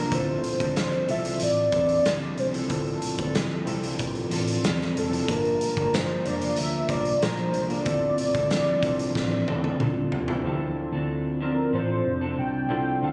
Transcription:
Already playing: clean electric guitar F3 A#3 D4 A#4, tine electric piano A#3 D4 F4 A4, soft synth lead A#4
0.10 fingered electric bass D2, clean electric guitar D3 F3 C4 D4 A4, tine electric piano C4 E4 F4 A4, soft synth lead C5, kick, closed hi-hat
0.44 closed hi-hat
0.60 fingered electric bass D2, clean electric guitar C4 D4 A4, kick, closed hi-hat
0.76 snare, closed hi-hat
0.92 closed hi-hat
1.08 fingered electric bass C2, clean electric guitar F3 C4 D4 A4, tine electric piano C4 E4 F4 A4, soft synth lead E5, closed hi-hat
1.25 closed hi-hat
1.40 fingered electric bass A1, soft synth lead D5, closed hi-hat
1.72 fingered electric bass E2, clean electric guitar C4 D4 A4, kick, closed hi-hat
1.89 closed hi-hat
2.04 fingered electric bass D2, clean electric guitar F3 C4 D4 A4, snare, closed hi-hat
2.38 fingered electric bass C2, soft synth lead C5, closed hi-hat
2.52 tine electric piano C4 E4 F4 A4, clean electric guitar C4 D4 A4, closed hi-hat
2.69 fingered electric bass D2, clean electric guitar D3 F3 C4 D4 A4, tine electric piano C4 E4 F4 A4, soft synth lead A4, kick, closed hi-hat
2.86 closed hi-hat
3.02 closed hi-hat
3.18 fingered electric bass D2, clean electric guitar C4 D4 A4, kick, closed hi-hat
3.35 snare, closed hi-hat
3.65 fingered electric bass C2, clean electric guitar F3 C4 D4 A4, tine electric piano C4 E4 F4 A4, closed hi-hat
3.83 closed hi-hat
3.99 kick, closed hi-hat
4.15 closed hi-hat
4.30 fingered electric bass A1, clean electric guitar F3 C4 D4 A4, closed hi-hat
4.47 closed hi-hat
4.63 fingered electric bass E2, clean electric guitar C4 D4 A4, snare, closed hi-hat
4.81 snare
4.96 fingered electric bass F1, soft synth lead A4, closed hi-hat
5.10 tine electric piano C4 E4 F4 A4, clean electric guitar C4 D4 A4, closed hi-hat
5.27 fingered electric bass G1, clean electric guitar G2 D3 F3 A#3 D4 A#4, tine electric piano A#3 D4 F4 A5, soft synth lead A#4, kick, closed hi-hat
5.45 closed hi-hat
5.61 closed hi-hat
5.77 fingered electric bass G1, clean electric guitar F3 A#3 D4 A#4, kick, closed hi-hat
5.94 soft synth lead C5, snare, closed hi-hat
6.23 fingered electric bass F1, clean electric guitar F3 A#3 D4 A#4, tine electric piano A#3 D4 F4 C5, soft synth lead D5, closed hi-hat
6.41 closed hi-hat
6.56 fingered electric bass D2, soft synth lead E5, closed hi-hat
6.89 fingered electric bass C2, clean electric guitar F3 A#3 D4 A#4, soft synth lead D5, kick, closed hi-hat
7.05 closed hi-hat
7.20 fingered electric bass A#1, clean electric guitar F3 A#3 D4 A#4, soft synth lead C5, snare, closed hi-hat
7.38 closed hi-hat
7.54 fingered electric bass C2, closed hi-hat
7.69 clean electric guitar F3 A#3 D4 A#4, tine electric piano A#3 D4 F4 A4, soft synth lead D5, closed hi-hat
7.84 fingered electric bass D2, clean electric guitar D3 F3 C4 D4 A4, tine electric piano C4 E4 F4 A4, kick, closed hi-hat
8.18 closed hi-hat
8.34 fingered electric bass D2, clean electric guitar C4 D4 A4, kick, closed hi-hat
8.50 snare, closed hi-hat
8.81 fingered electric bass C2, clean electric guitar F3 C4 D4 A4, tine electric piano C4 E4 F4 A4, kick, closed hi-hat
8.99 closed hi-hat
9.15 fingered electric bass A1, kick, snare
9.47 fingered electric bass E2, clean electric guitar C4 D4 A4, high tom
9.64 high tom
9.79 fingered electric bass D2, clean electric guitar F3 C4 D4 A4, mid tom
10.12 fingered electric bass C2, floor tom
10.27 tine electric piano C4 E4 F4 A4, clean electric guitar C4 D4 A4, floor tom
10.43 fingered electric bass D2, clean electric guitar F3 C4 D4 A4, tine electric piano C4 E4 F4 G4
10.52 tine electric piano A4
10.92 fingered electric bass D2, clean electric guitar C4 D4 A4
11.41 clean electric guitar F3 C4 D4, soft synth lead A#4
11.73 fingered electric bass A1, clean electric guitar F3 C4 D4 A4, soft synth lead C5
12.05 fingered electric bass F1
12.21 clean electric guitar C4 D4 A4
12.38 fingered electric bass C2, soft synth lead G5
12.69 fingered electric bass C2, clean electric guitar D3 F3 C4 D4 A4, tine electric piano C4 E4 F4 A4
13.01 fingered electric bass D2, clean electric guitar F3 C4 D4 A4, tine electric piano C4 D4 F4 A4, soft synth lead F5

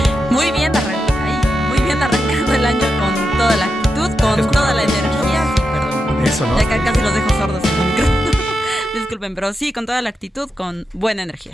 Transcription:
Already playing: analog synth pad A3, tenor saxophone C#4
0.04 fingered electric bass D2, grand piano D3 A3 D4 F#4 C#5, clean electric guitar A3 C#4 F#4 A4, analog synth pad F#5, kick, closed hi-hat
0.22 muted clean electric guitar stroke
0.39 grand piano A3 D4 F#4 C#5, tenor saxophone C#4, muted clean electric guitar stroke, closed hi-hat
0.56 fingered electric bass D2, clean electric guitar A3 C#4 F#4 A4
0.74 grand piano A3 D4 F#4 C#5, tenor saxophone D4, snare, closed hi-hat
0.91 tenor saxophone E4, muted clean electric guitar stroke
1.07 fingered electric bass D2, clean electric guitar A3 C#4 F#4 A4, grand piano A3 D4 F#4 C#5, tenor saxophone F#4, kick, closed hi-hat
1.25 muted clean electric guitar stroke
1.43 fingered electric bass D2, grand piano A3 D4 F#4 C#5, tenor saxophone F#4, kick, closed hi-hat
1.60 muted clean electric guitar stroke
1.76 fingered electric bass D2, clean electric guitar A3 C#4 F#4 A4, grand piano A3 D4 F#4 C#5, kick, closed hi-hat
1.94 muted clean electric guitar stroke
2.12 fingered electric bass D2, grand piano A3 D4 F#4 C#5, tenor saxophone A4, muted clean electric guitar stroke, snare, closed hi-hat
2.29 clean electric guitar A3 C#4 F#4 A4
2.46 fingered electric bass C#2, grand piano A3 D4 F#4 B4, tenor saxophone A4, muted clean electric guitar stroke, closed hi-hat
2.63 muted clean electric guitar stroke
2.80 fingered electric bass D2, grand piano D3 A3 D4 F#4 C#5, clean electric guitar A3 C#4 F#4 A4, tenor saxophone A4, closed hi-hat
2.98 tenor saxophone F#4, muted clean electric guitar stroke
3.15 grand piano A3 D4 F#4 C#5, tenor saxophone F#4, muted clean electric guitar stroke, closed hi-hat
3.32 fingered electric bass D2, clean electric guitar A3 C#4 F#4 A4
3.50 grand piano A3 D4 F#4 C#5, snare, closed hi-hat
3.67 muted clean electric guitar stroke
3.84 fingered electric bass D2, grand piano A3 D4 F#4 C#5, clean electric guitar A3 C#4 F#4 A4, kick, closed hi-hat
4.01 muted clean electric guitar stroke
4.18 fingered electric bass D2, grand piano A3 D4 F#4 C#5, tenor saxophone D4, muted clean electric guitar stroke, kick, closed hi-hat
4.36 tenor saxophone C#4, muted clean electric guitar stroke
4.53 fingered electric bass D2, clean electric guitar A3 C#4 F#4 A4, grand piano A3 D4 F#4 C#5, tenor saxophone C#4, kick, closed hi-hat
4.70 muted clean electric guitar stroke
4.87 fingered electric bass D2, grand piano A3 D4 F#4 C#5, muted clean electric guitar stroke, snare, closed hi-hat
5.05 clean electric guitar A3 C#4 F#4 A4
5.22 fingered electric bass C#2, grand piano A3 D4 F#4 C#5, tenor saxophone C4, muted clean electric guitar stroke, closed hi-hat
5.39 muted clean electric guitar stroke
5.56 fingered electric bass D2, grand piano D3 A3 D4 F#4 C5, clean electric guitar A3 C4 F#4 A4, analog synth pad C4, kick, closed hi-hat
5.74 muted clean electric guitar stroke
5.91 grand piano A3 D4 F#4 C5, muted clean electric guitar stroke, closed hi-hat
6.08 fingered electric bass D2, clean electric guitar A3 C4 F#4 A4
6.25 grand piano A3 D4 F#4 C5, tenor saxophone D4, snare, closed hi-hat
6.42 tenor saxophone E4, muted clean electric guitar stroke
6.59 fingered electric bass D2, grand piano A3 D4 F#4 C5, clean electric guitar A3 C4 F#4 A4, tenor saxophone F#4, kick, closed hi-hat
6.77 muted clean electric guitar stroke
6.94 fingered electric bass D2, grand piano A3 D4 F#4 C5, tenor saxophone F#4, kick, closed hi-hat
7.11 muted clean electric guitar stroke
7.28 fingered electric bass D2, grand piano A3 D4 F#4 C5, clean electric guitar A3 C4 F#4 A4, tenor saxophone G4, kick, closed hi-hat
7.46 muted clean electric guitar stroke
7.63 fingered electric bass D2, grand piano A3 D4 F#4 C5, tenor saxophone A4, muted clean electric guitar stroke, snare, closed hi-hat
7.80 clean electric guitar A3 C4 F#4 A4
7.98 fingered electric bass F#1, grand piano A3 D4 F#4 C5, closed hi-hat
8.15 muted clean electric guitar stroke
8.33 tenor saxophone A4, kick, crash

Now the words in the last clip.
Muy bien, ahí, muy bien arrancando el año con toda la actitud, con toda la energía. Sí, perdón, perdón. Eso, ¿no? casi los dejo sordos en el micrófono. Disculpen, pero sí, con toda la actitud, con buena energía.